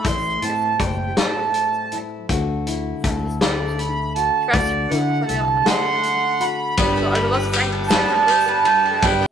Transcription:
Already playing: A3 C4
0.05 A1 A2 E4 C6, kick, closed hi-hat
0.42 A2 C4 A5, closed hi-hat
0.78 F#1 C5 G5, kick, closed hi-hat
1.17 A3 A5, snare, closed hi-hat
1.54 closed hi-hat
1.92 E4, closed hi-hat
2.29 D2 D3 F#4, kick, closed hi-hat
2.67 E4, closed hi-hat
3.04 D2 A4, kick, closed hi-hat
3.41 A3 D5, snare, closed hi-hat
3.78 B5, closed hi-hat
4.14 F#4 A5, closed hi-hat
4.52 D2 D3 F#4 D5, kick, closed hi-hat
4.88 D3 E4 F#5, closed hi-hat
5.26 C2 A4 A5, closed hi-hat
5.65 A3 F#5 C6, snare, closed hi-hat
6.03 closed hi-hat
6.40 F#4 B5, closed hi-hat
6.77 G1 G2 G3 B3 D4 G4 B4 D5, kick, ride, tambourine
6.96 D4 G4 B4, tambourine
7.15 ride
7.33 D4 G4 B4
7.52 G3 D4 G4 B4, ride, tambourine
7.72 D4
7.88 G3 B3 D4 G4 B4 D5 A5, snare, ride
8.08 D4 G4 B4
8.28 G4, ride, tambourine
8.46 D4 G4 B4
8.65 G3 D4 G4 B4, ride
8.86 D4
9.02 G1 G2 G3 B3 D4 G4 B4 D5 G5, kick, ride, tambourine
9.21 D4 G4 B4, tambourine

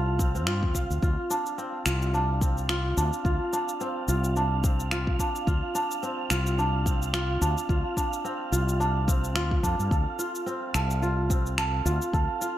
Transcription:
Already playing: C2 C4 F4 A4 F5
0.19 C4, kick, shaker
0.35 C4, shaker
0.47 G2 F4, finger snap, shaker
0.63 kick
0.75 C2 F5, kick, shaker
0.90 D2, shaker
1.02 D2 F4 F5, kick, shaker
1.30 D4, shaker
1.46 shaker
1.58 C4, shaker
1.86 C2 F4, finger snap, shaker
2.02 shaker
2.14 D4, shaker
2.41 C4, kick, shaker
2.58 shaker
2.69 F4, finger snap, shaker
2.97 D2 D4, shaker
3.13 shaker
3.25 D2 F4, kick, shaker
3.53 D4, shaker
3.69 shaker
3.81 C4, shaker
4.08 C2 F4, shaker
4.24 shaker
4.36 D4, shaker
4.64 C4, kick, shaker
4.80 shaker
4.91 F4, finger snap, shaker
5.07 kick
5.19 D4, kick, shaker
5.36 shaker
5.47 D2 F4, kick, shaker
5.75 D4, shaker
5.91 shaker
6.03 C4, shaker
6.30 C2 F4, finger snap, shaker
6.47 shaker
6.58 D4, shaker
6.86 C4, kick, shaker
7.02 shaker
7.13 F4, finger snap, shaker
7.41 D2 D4, shaker
7.58 shaker
7.69 D2 F4, kick, shaker
7.97 D4, kick, shaker
8.13 shaker
8.25 C4, shaker
8.52 C2 F4, shaker
8.69 shaker
8.80 D4, shaker
9.08 C4, kick, shaker
9.24 shaker
9.35 D2 F4, finger snap, shaker
9.51 kick
9.63 F2 D4, kick, shaker
9.79 G2, shaker
9.91 D2 A4, kick, shaker
10.19 F4, shaker
10.35 shaker
10.46 C4, shaker
10.74 C2 A4, finger snap, shaker
10.91 shaker
11.02 F4, shaker
11.30 C4, kick, shaker
11.46 shaker
11.58 A4, finger snap, shaker
11.85 D2 F4, shaker
12.02 shaker
12.13 D2 A4, kick, shaker
12.41 F4, shaker

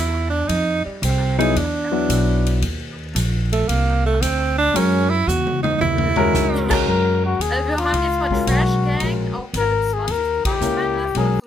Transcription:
Already playing: E2 E4
0.30 D4
0.48 F2 D#4, ride
0.85 G3, muted upright bass stroke
1.02 C2 C4, hi-hat pedal, ride
1.38 F#3 B3 D#4 E4 G#4, ride
1.56 E2 D4, ride
1.92 F#3 B3 E4 F#4
2.09 B1, hi-hat pedal, ride
2.46 ride
2.62 D#2, ride
3.15 A#1, hi-hat pedal, ride
3.52 A3, ride
3.68 C2 A#3, ride
4.06 A3
4.21 D2 C4, hi-hat pedal, ride
4.58 D4
4.74 F#2 G#3 C#4 F#4 A#4, ride
5.10 E4
5.27 E2 F#4, hi-hat pedal, mid tom
5.47 mid tom
5.63 D#4, mid tom
5.80 D#2 E4, floor tom
5.98 floor tom
6.16 G#3 C#4 F#4 A#4, floor tom
6.33 C#2, snare, hi-hat pedal
6.70 G#3 C#4 F#4 A#4, kick, crash
6.85 F#2 A#4
7.25 F#4
7.39 D#2 G#4, hi-hat pedal, ride
7.78 F4, ride
7.92 C#2, ride
8.31 G#3 C#4 F#4 A#4, kick
8.47 B1 F#4, hi-hat pedal, ride
9.00 A#1 G#3 C#4 F#4 A#4, ride
9.38 muted upright bass stroke
9.53 G#1 A#4, hi-hat pedal, ride
9.93 G#4
10.08 D#2 A#4, ride
10.45 G4, muted upright bass stroke, kick, ride
10.61 C#2 A#3 C#4 E4 A#4, hi-hat pedal
11.15 B1 G#3 C#4 F#4 G#4 A#4, ride

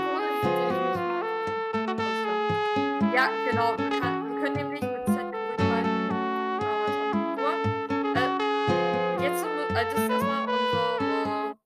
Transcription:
Already playing: E3 C#4 E4 F#4
0.19 G#4
0.42 C#3 F3 B3 F4
0.70 B3 F#4
0.95 F3 F4
1.22 A4
1.47 muted nylon-string guitar stroke
1.73 A3 A4
1.87 F#4
1.98 A4, muted nylon-string guitar stroke
2.25 G#4
2.49 E3
2.76 C#4
3.00 G#3 E4
3.26 A4
3.52 A2
3.77 C#4 A4
3.91 G#4
4.01 E3 F#4
4.22 A4
4.28 G#4
4.55 C#3
4.82 B3
5.07 G#3 F4
5.33 A4
5.58 F#2 F#3 A3 C#4 A4
5.84 A3 A4
6.10 F#3 F#4
6.59 G#4, muted nylon-string guitar stroke
6.87 C#4
7.13 G#3 E4
7.37 A4
7.64 A2
7.89 C#4 A4
8.03 G#4
8.15 E3 F#4
8.39 G#4
8.67 C#3 F3 B3 F4
8.93 B3
9.18 F3 F4
9.44 A4
9.70 F#2
9.94 A3 A4
10.09 B4
10.21 F#3 C#5
10.47 B4
10.73 E3
10.98 C#4 A4
11.25 G#4, muted nylon-string guitar stroke

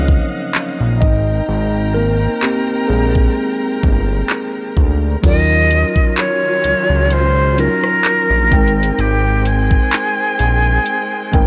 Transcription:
Already playing: C#2 C#3 F3 F#3 C4 C#4 D#4 C5 C#5 D#5 F5 F#5
0.08 kick
0.55 clap
0.81 A#1
1.01 G#1 C4 D#4 A#4 D#5 G5 A#5, kick
1.49 G#1
1.94 A#3 A#4
2.42 A#3 C4 G4, clap
2.88 A#1 G#3 G#4
3.15 kick
3.83 G1, kick
4.30 clap
4.77 D2, kick
5.22 D#2 D#3 F#3 C#4 D#4 F4 A4 D#5, kick, closed hi-hat, crash
5.32 A#4
5.71 closed hi-hat
5.96 kick
6.17 C#5, clap, closed hi-hat
6.64 C#2, closed hi-hat
6.90 C#2
7.11 C5, closed hi-hat
7.57 F#3 C#4 D#4 F4 A#4, closed hi-hat
7.84 cross-stick
8.05 clap, closed hi-hat
8.30 A#1
8.51 G#1 G#3 C4 D#4 A#4 G5, kick, closed hi-hat
8.67 closed hi-hat
8.83 closed hi-hat
8.99 G#1 G4, closed hi-hat
9.45 G#4, closed hi-hat
9.71 kick
9.92 clap, closed hi-hat
10.39 A#1, closed hi-hat
10.86 closed hi-hat
11.32 G1 G#3 C4 D#4 A#4 G5, kick, closed hi-hat

